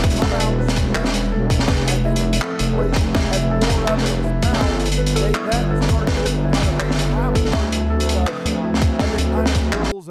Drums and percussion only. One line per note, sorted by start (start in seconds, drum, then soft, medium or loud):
0.04 kick loud
0.04 closed hi-hat medium
0.10 closed hi-hat medium
0.16 closed hi-hat soft
0.22 kick loud
0.22 snare medium
0.40 closed hi-hat loud
0.68 snare medium
0.68 closed hi-hat medium
0.76 kick medium
0.76 closed hi-hat medium
0.95 clap loud
1.05 snare medium
1.14 closed hi-hat medium
1.50 kick medium
1.50 closed hi-hat medium
1.59 snare soft
1.68 kick loud
1.68 snare medium
1.88 closed hi-hat loud
2.16 closed hi-hat medium
2.33 closed hi-hat medium
2.42 clap loud
2.59 closed hi-hat medium
2.93 kick loud
2.93 snare soft
2.97 closed hi-hat medium
3.15 kick loud
3.15 snare medium
3.33 closed hi-hat medium
3.61 snare medium
3.61 closed hi-hat medium
3.70 kick medium
3.70 closed hi-hat medium
3.88 clap loud
3.97 snare soft
4.06 closed hi-hat medium
4.42 kick medium
4.42 closed hi-hat medium
4.53 snare soft
4.61 kick loud
4.61 snare medium
4.79 closed hi-hat soft
4.85 closed hi-hat medium
4.92 closed hi-hat medium
5.06 closed hi-hat medium
5.16 closed hi-hat medium
5.35 clap loud
5.52 closed hi-hat medium
5.81 snare soft
5.89 kick loud
5.89 closed hi-hat medium
6.07 kick loud
6.07 snare medium
6.26 closed hi-hat medium
6.53 snare medium
6.53 closed hi-hat medium
6.62 kick medium
6.62 closed hi-hat medium
6.80 clap loud
6.91 snare medium
6.99 closed hi-hat medium
7.35 kick medium
7.35 closed hi-hat medium
7.45 snare soft
7.47 snare soft
7.51 snare soft
7.53 kick loud
7.53 snare medium
7.57 snare soft
7.60 snare soft
7.72 closed hi-hat medium
8.00 closed hi-hat medium
8.09 closed hi-hat medium
8.27 clap loud
8.46 closed hi-hat medium
8.74 snare soft
8.82 kick loud
8.82 closed hi-hat medium
8.99 kick loud
8.99 snare medium
9.18 closed hi-hat medium
9.46 snare medium
9.46 closed hi-hat medium
9.55 kick medium
9.55 closed hi-hat medium
9.73 clap loud
9.83 snare soft